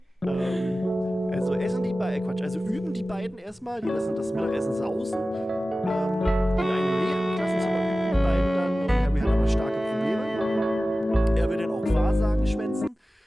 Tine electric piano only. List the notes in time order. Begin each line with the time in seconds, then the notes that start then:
0.22 F#3 F#4
0.26 A4 E5
0.83 F#3 F#4
0.87 A4 E5
1.35 F#3 F#4
1.40 G#4 B4
1.46 A4
3.83 A3 E4
3.87 G4 C#5
4.35 A3 E4
4.39 G4 B4
4.48 C#5
5.13 C#5 F#5
5.34 E5
5.49 C#5 E5
5.71 A4 F#5
5.83 F#3 F#4 A5
5.88 A4 E5
6.21 F#3 F#4
6.25 A4 E5
6.81 F#3 F#4
6.85 G#4 E5
6.92 A4
7.56 F#3 F#4
7.61 A4 F#5
9.20 A3 E4
9.25 G4 C#5
10.34 A3 E4
10.39 G4 C#5
10.55 A3 E4
10.60 G4 C#5
11.09 A3 E4
11.14 G4 C#5
11.83 G#3 D#4
11.88 F#4 B4
11.96 C5
12.82 G#3 D#4